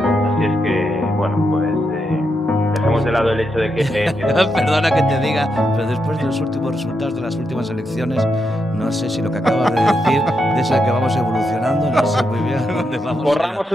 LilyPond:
<<
  \new Staff \with { instrumentName = "Upright piano" } { \time 4/4 \key gis \minor \tempo 4 = 91 << { gis'2. r4 | \key cis \minor cis''2 e''8 fis''8 gis''4 | a''2. r4 | e''2 fis''8 gis''8 a''8 fis''8 |
gis''8 fis''8 fis''8 e''8 dis''4. r8 | } \\ { b2. r4 | <e' gis'>2 <gis' cis''>4 <cis'' e''>4 | <cis'' e''>2. r4 | cis''2 cis''2 |
<cis'' e''>2 <gis' bis'>2 | } >> }
  \new Staff \with { instrumentName = "Upright piano" } { \clef bass \time 4/4 \key gis \minor gis,8 dis8 fis8 gis,8 dis8 fis8 dis8 gis,8 | \key cis \minor cis,8 gis,8 e8 gis,8 gis8 gis,8 cis8 gis,8 | a,8 e8 cis'8 e8 e'8 e8 a8 e8 | a,8 e8 cis'8 e8 e'8 e8 a8 e8 |
gis,8 e8 e'8 e8 gis,8 dis8 dis'8 dis8 | }
>>